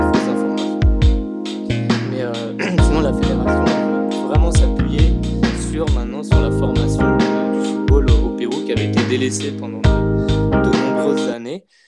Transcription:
Already playing: tine electric piano G#3 C4 D#4 F4 A#4
0.13 snare, closed hi-hat
0.57 closed hi-hat
0.82 kick
1.02 kick, closed hi-hat
1.45 closed hi-hat
1.70 slap bass A#2, closed hi-hat
1.89 snare, closed hi-hat
2.34 closed hi-hat
2.78 slap bass A#1, tine electric piano G#3 C4 D#4 F4 A#4, kick, closed hi-hat
3.22 slap bass A#1, closed hi-hat
3.46 slap bass D#2, tine electric piano G#3 C4 D#4 F4 A#4
3.66 snare, closed hi-hat
4.11 closed hi-hat
4.35 kick
4.55 kick, closed hi-hat
4.79 slap bass A#1
4.98 kick, closed hi-hat
5.23 closed hi-hat
5.43 snare, closed hi-hat
5.87 kick, closed hi-hat
6.31 slap bass G#1, tine electric piano G#3 C4 D#4 G4 A#4, kick, closed hi-hat
6.75 slap bass G#1, closed hi-hat
6.98 slap bass C2, tine electric piano G#3 C4 D#4 G4 A#4
7.19 snare, closed hi-hat
7.64 closed hi-hat
7.88 kick
8.08 kick, closed hi-hat
8.51 closed hi-hat
8.76 slap bass G#2, closed hi-hat
8.97 snare, closed hi-hat
9.40 closed hi-hat
9.84 slap bass G#1, tine electric piano G#3 C4 D#4 G4 A#4, kick, closed hi-hat
10.28 slap bass G#1, closed hi-hat
10.51 slap bass C2, tine electric piano G#3 C4 D#4 G4 A#4
10.73 snare, closed hi-hat
11.17 closed hi-hat

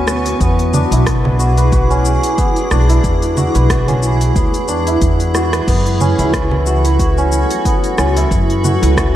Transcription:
Already playing: upright bass D2, ambient pad B3 F#4 B4, santur B3 C#4 E4 F#4 B4
0.08 cross-stick, shaker
0.26 open hi-hat, shaker
0.40 upright bass E2, santur B3, ambient pad E4 G#4 D6, kick, open hi-hat, shaker
0.59 open hi-hat
0.74 santur D4, low conga, shaker
0.91 upright bass B1, santur E4, open hi-hat, shaker
1.06 kick, cross-stick, open hi-hat, shaker
1.25 low conga
1.39 santur F#4, shaker
1.57 santur B4, open hi-hat, shaker
1.72 santur F#4, kick, open hi-hat, shaker
1.90 santur C#4, shaker
2.05 shaker
2.23 open hi-hat, shaker
2.38 santur B3, kick, open hi-hat, shaker
2.56 open hi-hat
2.71 upright bass B1, santur D4, cross-stick, shaker
2.89 santur E4, open hi-hat, shaker
3.04 upright bass E2, kick, open hi-hat, shaker
3.22 open hi-hat, shaker
3.37 santur F#4, low conga, shaker
3.55 upright bass B1, santur B4, open hi-hat, shaker
3.70 santur F#4, kick, cross-stick, open hi-hat, shaker
3.88 santur C#4, open hi-hat, low conga, shaker
4.03 shaker
4.21 open hi-hat, shaker
4.36 upright bass D2, santur B3, kick, open hi-hat, shaker
4.54 open hi-hat, shaker
4.68 upright bass E2, santur D4, shaker
4.87 santur E4, open hi-hat, shaker
5.02 upright bass E2, kick, open hi-hat, shaker
5.20 open hi-hat, shaker
5.34 santur F#4, cross-stick, shaker
5.53 santur B4, cross-stick, open hi-hat, shaker
5.67 upright bass F#2, santur B3, ambient pad F#4 A4, singing bowl B4, kick, open hi-hat, crash, shaker
5.86 open hi-hat
6.01 santur C#4, low conga, shaker
6.19 upright bass C#2, santur E4, open hi-hat, shaker
6.33 kick, cross-stick, open hi-hat, shaker
6.51 low conga
6.66 santur F#4, shaker
6.85 santur B4, open hi-hat, shaker
6.99 santur F#4, kick, open hi-hat, shaker
7.18 santur C#4, shaker
7.32 shaker
7.51 open hi-hat, shaker
7.65 santur B3, kick, open hi-hat, shaker
7.84 open hi-hat
7.98 upright bass C#2, santur C#4, cross-stick, shaker
8.16 santur E4, open hi-hat, shaker
8.31 upright bass F#2, kick, open hi-hat, shaker
8.50 open hi-hat
8.64 santur F#4, low conga, shaker
8.82 upright bass C#2, santur B4, open hi-hat, shaker
8.97 santur F#4, kick, cross-stick, open hi-hat, shaker

